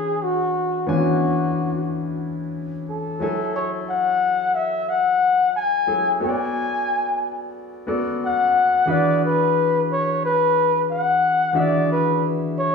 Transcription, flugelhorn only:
0.00 0.25 G#4 medium
0.23 0.88 F#4 medium
0.89 2.18 F#4 medium
2.89 3.51 A4 medium
3.56 3.71 C#5 medium
3.89 4.57 F#5 medium
4.55 4.91 E5 medium
4.90 5.55 F#5 loud
5.56 6.18 G#5 loud
6.24 7.52 G#5 medium
8.26 8.92 F#5 loud
8.91 9.23 D5 medium
9.25 9.86 B4 medium
9.92 10.21 C#5 medium
10.25 10.86 B4 medium
10.91 11.61 F#5 medium
11.60 11.90 D5 medium
11.92 12.27 B4 medium
12.59 12.74 C#5 medium

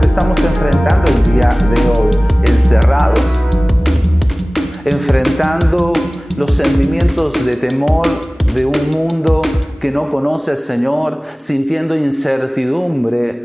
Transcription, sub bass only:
0.03 0.18 F1 loud
0.20 0.72 D#1 medium
0.72 1.00 F2 loud
0.99 1.41 G1 medium
1.42 2.14 F1 loud
2.12 2.28 G#1 loud
2.30 2.38 F1 medium
2.39 2.81 C2 medium
2.82 2.98 C#2 loud
3.00 3.51 B1 medium
3.52 3.80 G#1 medium
3.78 4.20 D#2 medium

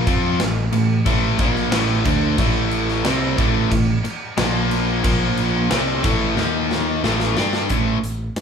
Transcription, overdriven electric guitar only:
0.07 0.39 F3 loud
0.07 0.39 C4 medium
0.07 0.40 F4 loud
0.40 0.67 A2 medium
0.40 0.67 E3 medium
0.73 1.00 A2 medium
0.73 1.00 E3 medium
1.06 1.38 A2 medium
1.06 1.38 E3 loud
1.06 1.39 A3 medium
1.38 1.71 A#2 loud
1.38 1.72 F3 loud
1.38 1.72 A#3 loud
1.71 2.04 A2 medium
1.71 2.05 E3 medium
1.71 2.04 A3 loud
2.05 2.37 D3 medium
2.05 2.38 A3 medium
2.05 2.38 D4 loud
2.38 3.03 A2 medium
2.38 3.04 E3 loud
2.38 3.04 A3 loud
3.04 3.37 C3 medium
3.04 3.37 G3 medium
3.04 3.38 C4 medium
3.37 3.69 A2 loud
3.37 3.70 E3 loud
3.37 3.71 A3 loud
3.71 3.98 A2 medium
3.71 3.98 E3 medium
4.05 muted overdriven electric guitar stroke medium
4.38 5.03 A#2 medium
4.38 5.03 F3 medium
4.38 5.04 A#3 loud
5.04 5.70 A#2 medium
5.04 5.70 F3 loud
5.04 5.70 A#3 loud
5.71 6.03 C3 medium
5.71 6.03 G3 medium
5.71 6.04 C4 medium
6.04 6.36 A2 loud
6.04 6.37 E3 loud
6.04 6.37 A3 loud
6.38 7.03 D#3 loud
6.38 7.03 A#3 medium
6.38 7.04 D#4 loud
7.04 7.36 A2 medium
7.04 7.37 E3 loud
7.04 7.37 A3 loud
7.37 7.69 G3 medium
7.37 7.70 D4 loud
7.37 7.70 G4 loud
7.71 7.97 A2 medium
7.71 7.97 E3 medium
7.71 7.98 A3 medium

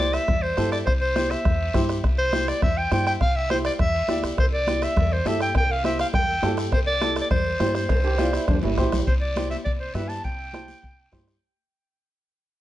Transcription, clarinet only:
0.00 0.15 D5 loud
0.13 0.44 E5 loud
0.42 0.71 C5 medium
0.71 0.78 D5 medium
0.86 0.93 C5 medium
1.01 1.32 C5 medium
1.30 1.89 E5 medium
2.18 2.49 C5 loud
2.48 2.62 D5 medium
2.63 2.79 E5 loud
2.77 2.92 G5 medium
2.93 3.06 G5 medium
3.07 3.13 G5 loud
3.21 3.37 F5 loud
3.36 3.50 E5 loud
3.51 3.57 C5 medium
3.66 3.72 D5 loud
3.81 4.21 E5 loud
4.39 4.46 C5 loud
4.53 4.85 D5 loud
4.83 5.14 E5 loud
5.13 5.29 C5 medium
5.27 5.41 E5 medium
5.42 5.55 G5 medium
5.57 5.73 G5 loud
5.71 5.85 F5 loud
5.85 5.98 E5 medium
6.01 6.07 F5 medium
6.14 6.55 G5 loud
6.73 6.79 C5 medium
6.87 7.14 D5 loud
7.21 7.26 D5 medium
7.31 7.71 C5 medium
7.76 8.74 C5 medium
9.07 9.13 C5 medium
9.21 9.48 D5 medium
9.50 9.57 E5 medium
9.65 9.71 D5 medium
9.80 9.96 C5 medium
9.95 10.10 E5 medium
10.09 10.24 A5 medium
10.24 11.23 G5 loud

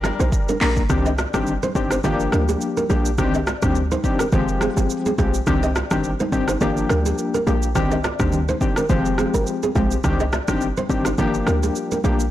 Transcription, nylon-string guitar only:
0.05 0.17 F4 medium
0.05 0.17 D5 medium
0.20 0.30 D#4 medium
0.20 0.30 C5 medium
0.49 0.59 D4 medium
0.49 0.59 A#4 medium
0.62 0.74 D4 medium
0.62 0.74 A#4 medium
1.06 1.16 G4 medium
1.06 1.16 D#5 medium
1.19 1.31 F4 medium
1.19 1.31 D5 medium
1.63 1.73 D#4 medium
1.63 1.73 C5 medium
1.92 2.02 D#4 medium
1.92 2.01 C5 medium
2.04 2.17 F4 medium
2.04 2.16 D5 medium
2.33 2.46 D4 medium
2.33 2.45 A#4 medium
2.49 2.59 A#3 medium
2.49 2.59 G4 medium
2.77 2.88 D4 medium
2.77 2.87 A#4 medium
2.90 3.03 A#3 medium
2.90 3.02 G4 medium
3.34 3.45 G4 medium
3.34 3.44 D#5 medium
3.47 3.60 F4 medium
3.47 3.59 D5 medium
3.92 4.02 D#4 medium
3.92 4.01 C5 medium
4.20 4.31 D4 medium
4.20 4.30 A#4 medium
4.33 4.46 F4 medium
4.33 4.45 C5 medium
4.62 4.74 C4 medium
4.62 4.74 G#4 medium
4.77 4.88 A#3 medium
4.77 4.87 G4 medium
5.06 5.16 C4 medium
5.06 5.16 G#4 medium
5.19 5.31 A#3 medium
5.19 5.31 G4 medium
5.63 5.73 G4 medium
5.63 5.73 D#5 medium
5.76 5.88 F4 medium
5.76 5.88 D5 medium
6.20 6.30 D#4 medium
6.20 6.30 C5 medium
6.49 6.59 D#4 medium
6.49 6.59 C5 medium
6.62 6.74 F4 medium
6.62 6.74 D5 medium
6.90 7.03 D4 medium
6.90 7.02 A#4 medium
7.06 7.16 A#3 medium
7.06 7.16 G4 medium
7.34 7.45 D4 medium
7.34 7.44 A#4 medium
7.47 7.60 A#3 medium
7.47 7.59 G4 medium
7.92 8.02 G4 medium
7.92 8.01 D#5 medium
8.04 8.17 F4 medium
8.04 8.16 D5 medium
8.49 8.59 D#4 medium
8.49 8.59 C5 medium
8.77 8.88 D4 medium
8.77 8.87 A#4 medium
8.90 9.03 F4 medium
8.90 9.02 C5 medium
9.19 9.31 C4 medium
9.19 9.31 G#4 medium
9.34 9.45 D4 medium
9.34 9.44 A#4 medium
9.63 9.73 C4 medium
9.63 9.73 G#4 medium
9.76 9.88 G#3 medium
9.76 9.88 F4 medium
10.20 10.31 G4 medium
10.20 10.30 D#5 medium
10.33 10.46 F4 medium
10.33 10.45 D5 medium
10.77 10.88 D#4 medium
10.77 10.87 C5 medium
11.06 11.16 D#4 medium
11.06 11.16 C5 medium
11.19 11.31 F4 medium
11.19 11.31 D5 medium
11.47 11.60 D4 medium
11.47 11.59 A#4 medium
11.63 11.73 A#3 medium
11.63 11.73 G4 medium
11.92 12.02 D4 medium
11.92 12.01 A#4 medium
12.04 12.17 A#3 medium
12.04 12.17 G4 medium

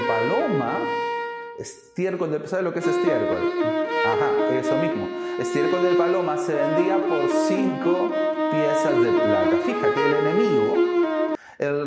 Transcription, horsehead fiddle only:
0.00 0.41 A#4 medium
0.40 0.67 G#4 medium
0.68 1.43 A#4 medium
2.81 3.09 F4 medium
3.07 3.34 D#4 medium
3.32 3.62 F4 medium
3.60 3.86 D#4 medium
3.87 4.14 A#4 medium
4.12 4.40 G#4 medium
4.39 4.63 D#4 medium
4.64 4.93 D#4 medium
4.92 6.50 F4 medium
6.51 6.79 D#4 medium
6.78 7.04 F4 medium
7.05 7.32 F4 medium
7.30 7.58 D#4 medium
7.56 7.86 C4 medium
7.84 8.10 F4 medium
8.11 8.35 D#4 medium
8.36 8.90 D#4 medium
8.89 9.19 F4 medium
9.17 9.46 D#4 loud
9.45 9.73 F4 medium
9.71 9.98 G#4 loud
9.97 10.13 A#4 medium
10.11 10.78 G#4 medium
10.76 11.05 F4 medium
11.03 11.29 D#4 medium
11.31 11.35 D#4 loud

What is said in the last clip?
paloma Estiércol del ¿sabe lo que es estiércol? Ajá, eso mismo. Estiércol del paloma se vendía por cinco piezas de plata. Fíjate, el enemigo, el